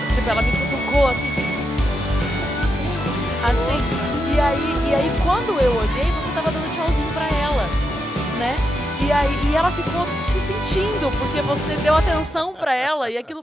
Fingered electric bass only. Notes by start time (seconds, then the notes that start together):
0.10 D2
0.32 D2
0.52 D2
0.74 D2
0.94 D2
1.16 D2
1.37 D2
1.58 D2
1.79 G1
2.01 G1
2.22 G1
2.43 D2
2.63 G1
2.85 G1
3.07 G1
3.27 D#2
3.48 E1
3.69 E1
3.91 E1
4.12 E1
4.33 E1
4.55 E1
4.76 E1
4.97 C#2
5.18 D2
5.39 B2
5.61 D2
5.82 D2
6.03 D2
6.25 D2
6.46 D2
6.67 B2
6.88 D2
7.10 D2
7.30 D2
7.52 D2
7.73 D2
7.96 A2
8.17 D2
8.38 F#1
8.58 G1
8.79 E2
9.01 G1
9.22 G1
9.43 G1
9.64 G1
9.85 G1
10.07 E2
10.28 G1
10.49 G1
10.71 G1
10.93 G1
11.13 G1
11.35 D2
11.56 G1
11.78 D2
11.98 E1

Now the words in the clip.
Tipo, ela me cutucou assim, o moço da TV. Assim. Opa. E aí, e aí, quando eu olhei, você tava dando tchauzinho pra ela Ah, legal. né? E aí e ela ficou se sentindo porque você deu atenção pra ela e aquilo